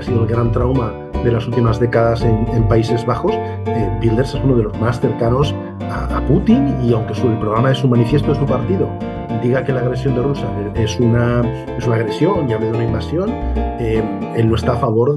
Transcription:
0.07 G1 G3 D4 F#4 B4
0.33 D4 F#4 B4
0.46 G1
0.60 D2 D3
0.74 D4 F#4 B4
1.13 D2 G3 D4 F#4 B4
1.52 D4 F#4 B4
1.66 D2 D3
1.93 D4 F#4 B4
2.05 D2
2.20 G1 G3 A#3 F4 A4
2.46 A#3 F4 A4
2.59 G1
2.74 D2 D3
2.88 A#3 F4 A4
3.13 D2
3.27 G2 G3 A#3 F4 A4
3.66 A#3 F4 A4
3.81 G1 D3
4.07 A#3 F4 A4
4.34 G1 G2 F3 B3 D4
4.74 G1 F3 B3 D4
4.88 D2 D3
5.02 F3 B3 D4
5.27 D2
5.42 G2 F3 B3 D4
5.80 F3 B3 D4
5.95 B1 D3
6.09 F3 B3 D4
6.49 C2 C3 G3 A#3 D#4
6.87 C2 G3 A#3 D#4
7.02 G2
7.16 G3 A#3 D#4
7.41 G2
7.56 C3 G3 A#3 D#4
7.95 G3 A#3 D#4
8.09 G#1 G2
8.23 G3 A#3 D#4
8.47 F3 A#3 D4
8.62 G1 G2
9.00 G1 F3 A#3 D4
9.15 D2 D3
9.29 F3 A#3 D4
9.54 D2
9.68 C2 C3 G3 A#3 E4
10.08 G3 A#3 E4
10.22 A1 G2
10.36 G3 A#3 E4
10.48 G1
10.75 F2 F3 C4 E4 A4
11.01 C4 E4 A4
11.14 F2
11.29 C2 C3
11.43 C4 E4 A4
11.67 C2 C4 E4 A4
11.82 F3 C4 E4 A4
12.07 C4 E4 A4
12.20 C4 E4 A4
12.35 F2 C3
12.49 C4 E4 A4
12.61 C4 E4 A4
12.73 A#3 D4 G#4
12.88 E2 E3
13.27 E2 A#3 D4 G#4
13.41 B1 B2
13.55 A#3 D4 G#4
13.80 B1
13.94 E3 A#3 D4 G#4
14.21 A#3 D4 G#4
14.48 E2 B2
14.62 A#3 D4 G#4

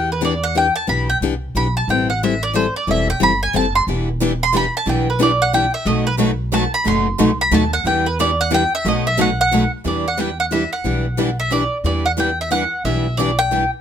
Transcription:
Already playing: E2
0.12 B4
0.21 E3 B3 D4 G4 D5
0.44 F#5
0.55 E3 B3 D4 G4 G5
0.76 A5
0.87 B1 E3 B3 D4 G4 B5
1.10 G5
1.21 C2 E3 B3 D4 G4
1.55 B1 E3 B3 D4 G4 B5
1.77 A5
1.88 A1 E3 G3 C4 E4 A4 G5
2.10 F#5
2.23 E3 G3 C4 E4 A4 E5
2.43 D5
2.53 E3 G3 C4 E4 A4 C5
2.76 D5
2.87 E1 E3 G3 C4 E4 A4 E5
3.10 G5
3.20 G1 E3 G3 C4 E4 A4 B5
3.43 G#5
3.53 F#1 E3 G3 C4 E4 A4 A5
3.75 C6
3.87 E1 E3 G3 B3 D4 E4 G4 B4
4.21 E3 G3 B3 D4 E4 G4 B4
4.43 C6
4.53 E3 G3 B3 D4 E4 G4 B4 B5
4.77 A5
4.86 B1 E3 G3 B3 D4 E4 G4 B4 G5
5.10 B4
5.19 E3 G3 B3 D4 E4 G4 B4 D5
5.42 F#5
5.53 E3 G3 B3 D4 E4 G4 B4 G5
5.74 E5
5.85 B1 B2 F#3 A3 D#4 F#4 B4 D#5
6.07 B4
6.18 B2 F#3 A3 D#4 F#4 B4
6.52 B2 F#3 A3 D#4 F#4 B4 A5
6.74 B5
6.86 F#1 B2 F#3 A3 D#4 F#4 B4 C6
7.19 C2 B2 F#3 A3 D#4 F#4 B4
7.41 B5
7.51 D#2 B2 F#3 A3 D#4 F#4 B4 A5
7.73 F#5
7.84 E2 E3 G3 B3 D4 E4 G4 B4 G5
8.06 B4
8.20 E3 G3 B3 D4 E4 G4 B4 D5
8.41 F#5
8.51 E3 G3 B3 D4 E4 G4 B4 G5
8.75 E5
8.85 B1 B2 F#3 A3 D#4 F#4 B4 D#5
9.07 E5
9.18 B2 F#3 A3 D#4 F#4 B4 F#5
9.41 F#5
9.51 B2 F#3 A3 D#4 F#4 B4
9.85 E2 E3 G3 B3 D4 E4 G4 B4 D5
10.08 F#5
10.17 E3 G3 B3 D4 E4 G4 B4 G5
10.40 F#5
10.51 E3 G3 B3 D4 E4 G4 B4 E5
10.73 F#5
10.84 B1 E3 G3 B3 D4 E4 G4 B4
11.17 E3 G3 B3 D4 E4 G4 B4
11.40 E5
11.51 E3 G3 B3 D4 E4 G4 B4 D5
11.84 E2 E3 G3 B3 D4 E4 G4 B4 D5
12.06 F#5
12.17 E3 G3 B3 D4 E4 G4 B4 G5
12.41 E5
12.51 E3 G3 B3 D4 E4 G4 B4 F#5
12.84 B1 E3 G3 B3 D4 E4 G4 B4 E5
13.17 E3 G3 B3 D4 E4 G4 B4 D5
13.39 G5
13.51 E3 G3 B3 D4 E4 G4 B4

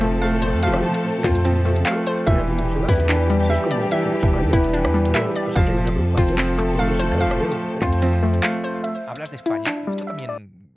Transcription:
Already playing: F1 F3 C4 F4 A4 F5
0.00 F3 A3, closed hi-hat
0.22 A3 F5
0.42 C5, closed hi-hat
0.53 F2
0.63 F3 F5, closed hi-hat
0.68 F1
0.74 cross-stick
0.83 F3
0.94 closed hi-hat
1.24 F2 C4 F4, kick, clap, closed hi-hat
1.35 closed hi-hat
1.44 F3 C4, closed hi-hat
1.65 F3 A3
1.76 closed hi-hat
1.85 A3 F5, clap, closed hi-hat
2.07 C5, closed hi-hat
2.26 E1 E3 D4 G4 E5, kick, closed hi-hat
2.48 E3
2.59 closed hi-hat
2.89 E2 B3 E4, kick, closed hi-hat
3.00 closed hi-hat
3.09 E3 D4, clap, closed hi-hat
3.30 E3 G3, closed hi-hat
3.50 G3 E5
3.71 D5, closed hi-hat
3.91 E3 E5, closed hi-hat
4.12 E3
4.23 E1, kick, closed hi-hat
4.43 E2
4.53 E1 B3 E4, kick, closed hi-hat
4.64 closed hi-hat
4.73 E3 D4, closed hi-hat
4.84 E2, cross-stick
4.94 E3 G3
5.05 closed hi-hat
5.14 G3 E5, clap
5.35 D5, closed hi-hat
5.55 F1 F3 C4 A4 F5, kick, closed hi-hat
5.76 F3
5.87 closed hi-hat
5.97 F2
6.17 F1 C4 F4, kick, closed hi-hat
6.28 closed hi-hat
6.38 F3 C4, clap, closed hi-hat
6.58 F3 A3, closed hi-hat
6.79 A3 F5
6.99 C5, closed hi-hat
7.10 F2
7.20 F3 F5, closed hi-hat
7.26 F1
7.31 cross-stick
7.40 F3
7.52 closed hi-hat
7.82 F2 C4 F4, kick, clap, closed hi-hat
7.93 closed hi-hat
8.02 F3 C4, closed hi-hat
8.22 F3 A3
8.34 closed hi-hat
8.43 A3 F5, clap, closed hi-hat
8.64 C5, closed hi-hat
8.84 E5, closed hi-hat
9.16 closed hi-hat
9.26 closed hi-hat
9.46 E4, closed hi-hat
9.67 D4, clap, closed hi-hat
9.87 G3
9.98 closed hi-hat
10.07 E5
10.19 closed hi-hat
10.29 D5

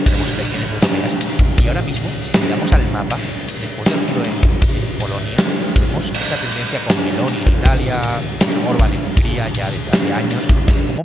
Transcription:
0.06 kick, crash, ride
0.45 ride
0.82 snare, ride
1.21 ride
1.39 kick
1.58 kick, ride
1.96 ride
2.34 snare, ride
2.72 kick, ride
3.10 ride
3.48 ride
3.86 snare, ride
4.24 ride
4.43 kick
4.62 kick, ride
5.00 ride
5.38 snare, ride
5.76 kick, ride
6.14 crash
6.52 ride
6.90 snare, ride
7.28 ride
7.47 kick
7.65 kick, ride
8.03 ride
8.41 snare, ride
8.79 kick, ride
9.17 kick, ride
9.54 ride
9.93 snare, ride
10.31 ride
10.49 kick
10.68 kick, snare

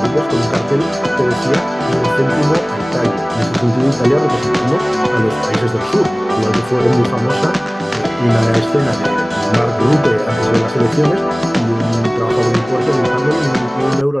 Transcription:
Already playing: D3 G3
0.04 E2 B3 E4, kick, closed hi-hat, tambourine
0.17 tambourine
0.29 E2 E4, open hi-hat
0.43 E2, closed hi-hat, tambourine
0.55 E1, kick, snare, clap, closed hi-hat, tambourine
0.68 closed hi-hat, tambourine
0.80 E2, open hi-hat
0.92 E1, closed hi-hat, tambourine
1.04 E1 B4, kick, closed hi-hat, tambourine
1.17 E2, closed hi-hat, tambourine
1.30 E2, open hi-hat
1.42 E1, closed hi-hat, tambourine
1.54 E1 A4, kick, snare, clap, closed hi-hat, tambourine
1.68 tambourine
1.79 D2 G4, open hi-hat
1.92 E2, closed hi-hat, high tom, tambourine
2.04 E2 B4, kick, closed hi-hat, tambourine
2.18 tambourine
2.29 E2 A4, open hi-hat
2.42 E2, closed hi-hat, tambourine
2.55 E1, kick, snare, clap, closed hi-hat, tambourine
2.69 closed hi-hat, tambourine
2.79 E2 A4, kick, open hi-hat
2.92 E1, closed hi-hat, high tom, tambourine
3.04 E1 G4, kick, closed hi-hat, high tom, tambourine
3.17 E2, closed hi-hat, tambourine
3.29 E2 E4, open hi-hat
3.42 E1, closed hi-hat, high tom, tambourine
3.55 E1, kick, snare, clap, closed hi-hat, tambourine
3.68 tambourine
3.80 D2, open hi-hat, high tom
3.92 E2, closed hi-hat, tambourine
4.04 D2 A3 C4 F#4, kick, closed hi-hat, tambourine
4.18 tambourine
4.29 D2 F#4, open hi-hat
4.43 D2, closed hi-hat, tambourine
4.55 A1, kick, snare, clap, closed hi-hat, tambourine
4.68 closed hi-hat, tambourine
4.79 D2, open hi-hat
4.93 A1, closed hi-hat, tambourine
5.04 A1 B4, kick, closed hi-hat, tambourine
5.17 D2, closed hi-hat, tambourine
5.30 D2, open hi-hat
5.43 A1, closed hi-hat, tambourine
5.54 A1 A4, kick, snare, clap, closed hi-hat, tambourine
5.68 tambourine
5.79 C2 G4, open hi-hat
5.93 D2, closed hi-hat, high tom, tambourine
6.04 G2 G3 B3 F#4 G4, kick, closed hi-hat, tambourine
6.18 tambourine
6.29 G2 G4, open hi-hat
6.43 G2, closed hi-hat, tambourine
6.55 G1, kick, snare, clap, closed hi-hat, tambourine
6.67 closed hi-hat, tambourine
6.79 G2 A4, kick, open hi-hat
6.93 G1, closed hi-hat, high tom, tambourine
7.05 G1, kick, closed hi-hat, high tom, tambourine
7.18 G2, closed hi-hat, tambourine
7.29 G2 B4, open hi-hat
7.43 G1, closed hi-hat, high tom, tambourine
7.55 D2, kick, snare, clap, closed hi-hat, tambourine
7.67 clap, tambourine
7.80 G2, open hi-hat, high tom
7.92 D2, clap, closed hi-hat, tambourine
8.04 E2 D3 B3 E4, kick, closed hi-hat, crash, tambourine
8.18 tambourine
8.29 E2 E4, open hi-hat
8.43 E2, closed hi-hat, tambourine
8.55 E1, kick, snare, clap, closed hi-hat, tambourine
8.68 closed hi-hat, tambourine
8.79 E2, open hi-hat
8.93 E1, closed hi-hat, tambourine
9.04 E1 B4, kick, closed hi-hat, tambourine
9.18 E2, closed hi-hat, tambourine
9.30 E2, open hi-hat
9.42 E1, closed hi-hat, tambourine
9.54 E1 A4, kick, snare, clap, closed hi-hat, tambourine
9.68 tambourine
9.79 D2 G4, open hi-hat
9.93 E2, closed hi-hat, high tom, tambourine
10.04 E2 B4, kick, closed hi-hat, tambourine
10.18 tambourine
10.29 E2 A4, open hi-hat
10.43 E2, closed hi-hat, tambourine
10.55 E1, kick, snare, clap, closed hi-hat, tambourine
10.68 closed hi-hat, tambourine
10.79 E2 A4, kick, open hi-hat
10.92 E1, closed hi-hat, high tom, tambourine
11.04 E1 G4, kick, closed hi-hat, high tom, tambourine
11.17 E2, closed hi-hat, tambourine
11.29 E2 E4, open hi-hat
11.43 E1, closed hi-hat, high tom, tambourine
11.55 E1, kick, snare, clap, closed hi-hat, tambourine
11.67 tambourine
11.80 D2, open hi-hat, high tom
11.93 E2, closed hi-hat, tambourine
12.04 D2 A3 C4 F#4, kick, closed hi-hat, tambourine
12.18 tambourine
12.29 D2 F#4, open hi-hat
12.43 D2, closed hi-hat, tambourine
12.55 A1, kick, snare, clap, closed hi-hat, tambourine
12.67 closed hi-hat, tambourine
12.80 D2, open hi-hat
12.93 A1, closed hi-hat, tambourine
13.04 A1 B4, kick, closed hi-hat, tambourine
13.18 D2, closed hi-hat, tambourine
13.30 D2, open hi-hat
13.43 A1, closed hi-hat, tambourine
13.54 A1 A4, kick, snare, clap, closed hi-hat
13.68 tambourine
13.79 C2 G4, open hi-hat
13.92 D2, closed hi-hat, high tom, tambourine

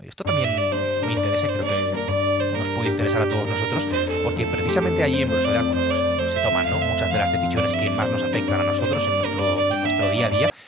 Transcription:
0.24 G2 D5
0.42 E5
0.57 D5
0.71 G3 A#3 D4 C5
1.02 G3 A#3 D4 A#4
1.16 G2 D5
1.48 C5
1.62 G3 A#3 D4 D5
1.93 G3 A#3 D4 A#4
2.08 G2 D5
2.40 C5
2.52 G3 A#3 D4 A#4
2.84 G3 A#3 D4 G4
2.99 G2 G4
3.30 A#4
3.44 G3 A#3 D4 A#4
3.75 G3 A#3 D4
3.90 F2 C5
4.08 A4
4.29 A#4
4.36 F3 A3 C4 A4
4.66 F3 A3 C4 G4
4.82 F2 A4
5.13 C5
5.27 F3 A3 C4 C5
5.45 D5
5.59 F3 A3 C4
5.73 F2 C5
5.90 D5
6.19 F3 A3 C4 C5
6.36 E5
6.51 F3 A3 C4
6.64 F2 F5
6.81 E5
7.10 F3 A3 C4 F5
7.42 F3 A3 C4
7.53 G2 D5 E5
7.57 D5
7.74 E5
7.87 D5
8.02 G3 A#3 D4 C5
8.33 G3 A#3 D4 A#4
8.48 G2 D5
8.79 C5
8.92 G3 A#3 D4 D5
9.25 G3 A#3 D4 A#4
9.39 G2 D5
9.55 D5
9.70 G5
9.84 G3 A#3 D4 E5
10.00 D5
10.15 G3 A#3 D4 D5
10.29 G2 D5

